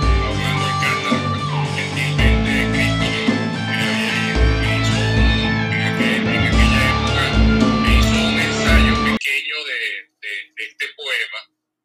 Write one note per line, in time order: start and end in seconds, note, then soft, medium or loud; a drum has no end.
0.00 0.27 G2 medium
0.00 0.84 G2 medium
0.00 0.27 D3 medium
0.00 0.28 G3 medium
0.00 0.20 G3 medium
0.00 0.20 C4 medium
0.00 0.20 D4 medium
0.00 0.20 G4 medium
0.00 0.26 D5 loud
0.00 kick medium
0.00 open hi-hat medium
0.27 0.53 G2 medium
0.27 0.53 D3 medium
0.27 0.53 C5 medium
0.31 open hi-hat medium
0.43 0.61 G3 medium
0.43 0.61 C4 medium
0.43 0.61 D4 medium
0.43 0.61 G4 medium
0.55 0.80 G2 medium
0.55 0.80 D3 medium
0.55 1.60 D5 medium
0.55 open hi-hat medium
0.82 1.08 G2 medium
0.82 1.08 D3 medium
0.82 1.09 G3 medium
0.82 1.01 G3 medium
0.82 1.01 C4 medium
0.82 1.01 D4 medium
0.82 1.02 G4 medium
0.82 open hi-hat medium
1.09 1.34 G2 medium
1.09 1.34 D3 medium
1.09 1.28 G3 medium
1.09 1.28 C4 medium
1.09 1.28 D4 loud
1.09 1.29 G4 medium
1.09 snare loud
1.09 open hi-hat medium
1.37 1.61 G2 medium
1.37 1.62 D3 medium
1.37 muted clean electric guitar stroke soft
1.37 open hi-hat medium
1.51 1.69 G3 medium
1.51 1.69 C4 medium
1.51 1.69 D4 loud
1.51 1.68 G4 loud
1.64 1.89 G2 medium
1.64 1.90 D3 medium
1.64 1.90 G3 medium
1.64 open hi-hat medium
1.92 2.16 G2 medium
1.92 2.16 D3 medium
1.92 2.09 G3 medium
1.92 2.09 C4 medium
1.92 2.09 D4 medium
1.92 2.10 G4 medium
1.92 open hi-hat medium
2.18 3.01 A1 loud
2.18 2.43 A2 medium
2.18 2.44 E3 medium
2.18 2.36 A3 medium
2.18 2.44 A3 loud
2.18 2.36 C4 medium
2.18 2.36 E4 medium
2.18 2.36 A4 medium
2.18 kick loud
2.18 open hi-hat medium
2.46 2.70 A2 medium
2.46 2.70 E3 medium
2.46 open hi-hat medium
2.58 2.77 A3 medium
2.58 2.77 C4 medium
2.58 2.76 E4 medium
2.58 2.76 A4 medium
2.72 2.97 A2 medium
2.72 2.97 E3 medium
2.72 2.99 E5 medium
2.72 open hi-hat medium
2.99 3.25 A2 medium
2.99 3.26 E3 loud
2.99 3.17 A3 medium
2.99 3.26 A3 medium
2.99 3.17 C4 medium
2.99 3.17 E4 medium
2.99 3.18 A4 medium
2.99 3.26 C6 medium
2.99 open hi-hat soft
3.27 3.52 A2 medium
3.27 3.52 E3 medium
3.27 3.44 A3 medium
3.27 3.44 C4 medium
3.27 3.45 E4 medium
3.27 3.45 A4 medium
3.27 3.55 A5 loud
3.27 snare loud
3.27 open hi-hat medium
3.53 3.78 A2 medium
3.53 3.79 E3 medium
3.53 3.80 G5 medium
3.53 muted clean electric guitar stroke soft
3.53 open hi-hat soft
3.68 3.86 A3 medium
3.68 3.85 C4 medium
3.68 3.85 E4 medium
3.68 3.85 A4 loud
3.80 4.06 A2 medium
3.80 4.06 E3 loud
3.80 4.07 A3 loud
3.80 open hi-hat medium
3.84 4.09 A5 medium
4.08 4.32 A2 medium
4.08 4.33 E3 medium
4.08 4.26 A3 medium
4.08 4.26 C4 medium
4.08 4.26 E4 medium
4.08 4.27 A4 loud
4.08 4.64 G5 loud
4.08 open hi-hat medium
4.35 5.17 A1 medium
4.35 4.60 A2 medium
4.35 4.60 E3 medium
4.35 4.61 A3 medium
4.35 4.53 A3 medium
4.35 4.53 C4 medium
4.35 4.53 E4 medium
4.35 4.53 A4 medium
4.35 kick loud
4.35 open hi-hat medium
4.63 4.87 A2 medium
4.63 4.87 E3 medium
4.63 open hi-hat medium
4.67 4.92 E5 medium
4.77 4.94 A3 medium
4.77 4.94 C4 medium
4.77 4.94 E4 medium
4.77 4.94 A4 medium
4.89 5.13 A2 medium
4.89 5.14 E3 medium
4.89 5.63 A5 medium
4.89 open hi-hat medium
5.16 5.42 A2 medium
5.16 5.42 E3 medium
5.16 5.34 A3 medium
5.16 5.43 A3 medium
5.16 5.34 C4 medium
5.16 5.35 E4 medium
5.16 5.35 A4 loud
5.16 kick medium
5.16 open hi-hat medium
5.43 5.68 A2 medium
5.43 5.68 E3 medium
5.43 5.61 A3 medium
5.43 5.61 C4 medium
5.43 5.62 E4 loud
5.43 5.62 A4 loud
5.63 5.94 G5 medium
5.70 5.95 A2 medium
5.70 5.95 E3 medium
5.70 muted clean electric guitar stroke soft
5.84 6.02 A3 medium
5.84 6.02 C4 medium
5.84 6.02 E4 medium
5.84 6.02 A4 loud
5.96 6.22 A2 medium
5.96 6.22 E3 medium
5.96 6.23 A3 loud
5.96 snare medium
6.12 high tom medium
6.24 6.49 A2 medium
6.24 6.49 E3 medium
6.24 6.42 A3 medium
6.24 6.42 C4 medium
6.24 6.42 E4 medium
6.24 6.43 A4 loud
6.24 6.42 F5 loud
6.24 mid tom loud
6.38 6.54 E5 medium
6.38 floor tom medium
6.50 7.14 D1 medium
6.50 6.78 D2 medium
6.50 6.78 A2 loud
6.50 6.80 D3 loud
6.50 7.03 D5 medium
6.50 kick loud
6.50 crash loud
6.79 7.05 D2 medium
6.79 7.05 A2 medium
6.79 7.07 D3 medium
6.79 ride medium
7.05 7.31 D2 medium
7.05 7.31 A2 medium
7.05 7.32 D3 medium
7.05 7.60 F5 medium
7.05 ride loud
7.32 7.74 A1 medium
7.32 7.59 D2 medium
7.32 7.60 A2 medium
7.32 7.60 D3 loud
7.32 kick medium
7.32 ride medium
7.60 7.84 D2 medium
7.60 7.85 A2 medium
7.60 7.86 D3 loud
7.60 8.01 D5 medium
7.60 snare loud
7.60 ride loud
7.86 8.07 D1 medium
7.86 8.11 D2 medium
7.86 8.12 A2 medium
7.86 8.12 D3 medium
7.86 kick medium
7.86 ride medium
8.01 8.15 E5 medium
8.12 8.37 D2 medium
8.12 8.38 A2 medium
8.12 8.39 D3 medium
8.12 8.56 F5 medium
8.12 ride loud
8.38 8.65 D2 medium
8.38 8.65 A2 medium
8.38 8.66 D3 medium
8.38 ride medium
8.56 8.69 E5 medium
8.66 8.89 D1 loud
8.66 8.91 D2 medium
8.66 8.92 A2 loud
8.66 8.93 D3 loud
8.66 9.07 D5 loud
8.66 kick loud
8.66 ride medium
8.70 8.95 A2 medium
8.83 snare soft
8.92 9.17 D2 medium
8.92 9.17 A2 medium
8.92 9.17 D3 loud
8.92 ride medium
9.08 9.17 D5 medium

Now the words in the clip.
a Orlando Alcántara, pues que gentilmente Cristoli me había me hizo un, en, aquel, en aquella época, me hizo un ensayo pequeño de, de, de este poema,